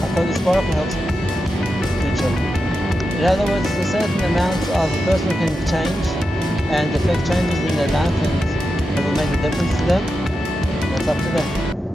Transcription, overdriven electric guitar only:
Already playing: G3 B3 E4
0.35 E3 G3 B3 E4
0.52 G3 B3 E4
0.71 E3 G3 B3 E4
0.90 G3 B3 E4
1.08 G2 D3 G3 B3 D4
1.29 G3 B3 D4
1.45 G2 D3 G3 B3 D4
1.64 G3 B3 D4
2.19 D3 G3 B3 D4
2.37 G3 B3 D4
2.55 G2 D3 G3 B3 D4
2.74 G3 B3 D4
2.91 G2 D3 G3 B3 D4
3.09 G3 B3 D4
3.27 G2 D3 G3 B3 D4
3.46 G3 B3 D4
4.00 D3 G3 B3 D4
4.19 G3 B3 D4
4.37 G2 D3 G3 B3 D4
4.55 G3 B3 D4
4.72 A2 E3 G3 C#4 E4
4.90 G3 C#4 E4
5.09 A2 E3 G3 C#4 E4
5.28 G3 C#4 E4
5.84 E3 G3 C#4 E4
6.00 G3 C#4 E4
6.18 A2 E3 G3 C#4 E4
6.37 G3 C#4 E4
6.54 E3 G3 B3 E4
6.74 G3 B3 E4
6.92 E3 G3 B3 E4
7.11 G3 B3 E4
7.66 E3 G3 B3 E4
7.85 G3 B3 E4
8.03 E3 G3 B3 E4
8.23 G3 B3 E4
8.40 G2 D3 G3 B3 D4
8.59 G3 B3 D4
8.78 G2 D3 G3 B3 D4
8.97 G3 B3 D4
9.53 D3 G3 B3 D4
9.72 G3 B3 D4
9.89 G2 D3 G3 B3 D4
10.08 G3 B3 D4
10.26 D3 F#3 A3 D4
10.46 F#3 A3 D4
10.64 D3 F#3 A3 D4
10.82 F#3 A3 D4
11.38 D3 F#3 A3 D4
11.56 F#3 A3 D4

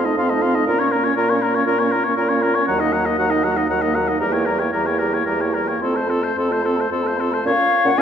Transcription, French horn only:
0.05 A3
0.18 C4
0.31 A3
0.43 C4
0.56 A3
0.68 C#4
0.80 A#3
0.93 C#4
1.05 A#3
1.16 C#4
1.29 A#3
1.42 C#4
1.55 A#3
1.67 C#4
1.80 A#3
1.92 C#4
2.06 A#3
2.17 C#4
2.30 A#3
2.42 C#4
2.55 A#3
2.67 F#3
2.80 A#3
2.93 F#3
3.06 A#3
3.18 F#3
3.32 A#3
3.44 F#3
3.58 A#3
3.71 F#3
3.83 A#3
3.97 F#3
4.10 A#3
4.22 G3
4.34 A#3
4.47 G3
4.60 A#3
4.73 G3
4.86 A#3
5.00 G3
5.13 A#3
5.26 G3
5.39 A#3
5.53 G3
5.67 A#3
5.81 C4
5.94 A3
6.08 C4
6.22 A3
6.37 C4
6.51 A3
6.65 C4
6.77 A3
6.91 C4
7.05 A3
7.18 C4
7.32 A3
7.45 C#4
7.85 C#4

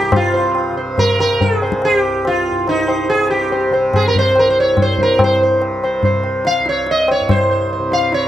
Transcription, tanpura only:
Already playing: C2 G2 C3
0.02 C3
0.14 G2
0.72 C3
1.32 C3
1.90 C2
2.50 G2
3.11 C3
3.70 C3
4.29 C2
4.87 G2
5.43 C3
6.03 C3
6.60 C2
7.20 G2
7.79 C3

